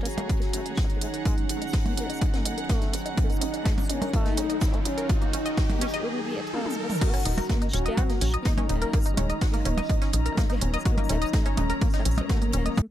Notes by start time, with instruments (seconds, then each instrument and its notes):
Already playing: ambient pad D#3 F#3 C#4, string section G#4 C#5 D#5 A#5, riser
0.05 analog synth bass D#1, synth arpeggio sound C#4, analog synth lead F#4, string section F#5, closed hi-hat
0.18 synth arpeggio sound D#5, closed hi-hat, percussion blips
0.29 synth arpeggio sound F#4, kick, closed hi-hat
0.41 synth arpeggio sound A#3, snare, closed hi-hat
0.53 analog synth bass A#1, synth arpeggio sound C#4, closed hi-hat
0.66 synth arpeggio sound D#5, closed hi-hat
0.77 synth arpeggio sound D#4, analog synth lead D#4, kick, snare, closed hi-hat
0.90 synth arpeggio sound C#4, closed hi-hat
1.01 analog synth bass D#1, synth arpeggio sound D#4, closed hi-hat
1.14 synth arpeggio sound A#4, closed hi-hat
1.25 synth arpeggio sound A#3, kick, closed hi-hat
1.38 synth arpeggio sound D#4, closed hi-hat
1.49 analog synth bass D#1, synth arpeggio sound C#4, closed hi-hat
1.62 synth arpeggio sound D#5, closed hi-hat
1.73 synth arpeggio sound F#4, kick, snare, closed hi-hat, open hi-hat
1.86 synth arpeggio sound A#3, closed hi-hat, percussion blips
1.97 analog synth bass D#1, synth arpeggio sound C#4, closed hi-hat
2.10 synth arpeggio sound D#5, closed hi-hat
2.21 synth arpeggio sound D#4, kick, closed hi-hat
2.33 synth arpeggio sound C#4, snare, closed hi-hat
2.45 analog synth bass A#1, synth arpeggio sound D#4, closed hi-hat
2.58 synth arpeggio sound A#4, closed hi-hat
2.69 synth arpeggio sound A#3, kick, snare, closed hi-hat
2.82 synth arpeggio sound D#4, snare, closed hi-hat
2.93 analog synth bass D#1, synth arpeggio sound C#4, closed hi-hat
3.06 synth arpeggio sound D#5, closed hi-hat
3.17 ambient pad D#4, analog synth lead D#4, synth arpeggio sound F#4, kick, closed hi-hat
3.30 synth arpeggio sound A#3, closed hi-hat
3.41 analog synth bass D#1, synth arpeggio sound C#4, closed hi-hat
3.54 synth arpeggio sound D#5, closed hi-hat
3.65 synth arpeggio sound D#4, kick, snare, closed hi-hat
3.78 synth arpeggio sound C#4, closed hi-hat, percussion blips
3.89 analog synth bass D#1, analog synth lead C#4, synth arpeggio sound D#4, closed hi-hat
4.02 synth arpeggio sound A#4, closed hi-hat, percussion blips
4.13 analog synth lead D#4, synth arpeggio sound F#4, kick, closed hi-hat
4.25 synth arpeggio sound A#3, snare, closed hi-hat
4.37 analog synth bass A#1, synth arpeggio sound C#4, closed hi-hat
4.50 synth arpeggio sound D#5, closed hi-hat
4.61 synth arpeggio sound D#4, kick, snare, closed hi-hat
4.74 synth arpeggio sound C#4, closed hi-hat
4.85 analog synth bass D#1, analog synth lead C#4, synth arpeggio sound D#4, closed hi-hat
4.98 synth arpeggio sound A#4, closed hi-hat
5.09 analog synth lead D#4, synth arpeggio sound F#4, kick, closed hi-hat
5.22 synth arpeggio sound A#3, closed hi-hat
5.33 analog synth bass D#1, synth arpeggio sound C#4, closed hi-hat
5.46 synth arpeggio sound D#5, closed hi-hat
5.57 analog synth lead D#4, synth arpeggio sound F#4, kick, snare, closed hi-hat, open hi-hat
5.70 synth arpeggio sound A#3, closed hi-hat, percussion blips
5.81 analog synth bass D#1, synth arpeggio sound C#4, closed hi-hat
5.94 synth arpeggio sound D#5, closed hi-hat
6.53 high tom
6.66 high tom
6.90 mid tom
7.01 ambient pad D#3 F#3 C#4, synth arpeggio sound D#4 D#5, analog synth lead F#4, kick, closed hi-hat, crash
7.14 synth arpeggio sound C#4 C#5, closed hi-hat
7.20 string section A#5
7.25 analog synth bass D#1, synth arpeggio sound D#4 D#5, closed hi-hat
7.38 synth arpeggio sound A#4 A#5, closed hi-hat, percussion blips
7.49 synth arpeggio sound A#3 A#4, kick, snare, closed hi-hat
7.62 synth arpeggio sound D#4 D#5, closed hi-hat
7.73 analog synth bass D#1, synth arpeggio sound C#4 C#5, analog synth lead F#4, closed hi-hat
7.86 synth arpeggio sound D#5 D#6, closed hi-hat
7.97 synth arpeggio sound F#4 F#5, kick, closed hi-hat, percussion blips
8.10 synth arpeggio sound A#3 A#4, snare, closed hi-hat
8.21 analog synth bass A#1, synth arpeggio sound C#4 C#5, closed hi-hat
8.34 synth arpeggio sound D#5 D#6, closed hi-hat
8.45 analog synth lead D#4, synth arpeggio sound D#4 D#5, kick, snare, closed hi-hat
8.58 synth arpeggio sound C#4 C#5, closed hi-hat, percussion blips
8.69 analog synth bass D#1, synth arpeggio sound D#4 D#5, closed hi-hat
8.82 synth arpeggio sound A#4 A#5, closed hi-hat
8.93 synth arpeggio sound A#3 A#4, kick, closed hi-hat
9.06 synth arpeggio sound D#4 D#5, closed hi-hat
9.17 analog synth bass D#1, synth arpeggio sound C#4 C#5, closed hi-hat, percussion blips
9.30 synth arpeggio sound D#5 D#6, closed hi-hat
9.41 synth arpeggio sound F#4 F#5, kick, snare, closed hi-hat, open hi-hat
9.54 synth arpeggio sound A#3 A#4, closed hi-hat
9.65 analog synth bass D#1, synth arpeggio sound C#4 C#5, closed hi-hat
9.78 synth arpeggio sound D#5 D#6, closed hi-hat, percussion blips
9.89 synth arpeggio sound D#4 D#5, kick, closed hi-hat
10.02 synth arpeggio sound C#4 C#5, snare, closed hi-hat
10.13 analog synth bass A#1, synth arpeggio sound D#4 D#5, closed hi-hat
10.26 synth arpeggio sound A#4 A#5, closed hi-hat
10.37 synth arpeggio sound A#3 A#4, kick, snare, closed hi-hat, percussion blips
10.50 synth arpeggio sound D#4 D#5, snare, closed hi-hat
10.61 analog synth bass D#1, synth arpeggio sound C#4 C#5, closed hi-hat
10.74 synth arpeggio sound D#5 D#6, closed hi-hat
10.85 analog synth lead D#4, synth arpeggio sound F#4 F#5, kick, closed hi-hat
10.98 synth arpeggio sound A#3 A#4, closed hi-hat, percussion blips
11.09 analog synth bass D#1, synth arpeggio sound C#4 C#5, closed hi-hat
11.22 synth arpeggio sound D#5 D#6, closed hi-hat
11.33 synth arpeggio sound D#4 D#5, kick, snare, closed hi-hat
11.46 synth arpeggio sound C#4 C#5, closed hi-hat
11.57 analog synth bass D#1, analog synth lead C#4, synth arpeggio sound D#4 D#5, closed hi-hat, percussion blips
11.70 synth arpeggio sound A#4 A#5, closed hi-hat
11.81 synth arpeggio sound A#3 A#4, kick, closed hi-hat
11.94 synth arpeggio sound D#4 D#5, snare, closed hi-hat
12.05 analog synth bass A#1, synth arpeggio sound C#4 C#5, closed hi-hat
12.18 synth arpeggio sound D#5 D#6, closed hi-hat, percussion blips
12.29 analog synth lead A#3, synth arpeggio sound F#4 F#5, kick, snare, closed hi-hat
12.42 synth arpeggio sound A#3 A#4, closed hi-hat
12.52 analog synth bass D#1, synth arpeggio sound C#4 C#5, closed hi-hat
12.66 synth arpeggio sound D#5 D#6, closed hi-hat
12.77 synth arpeggio sound D#4 D#5, kick, closed hi-hat, percussion blips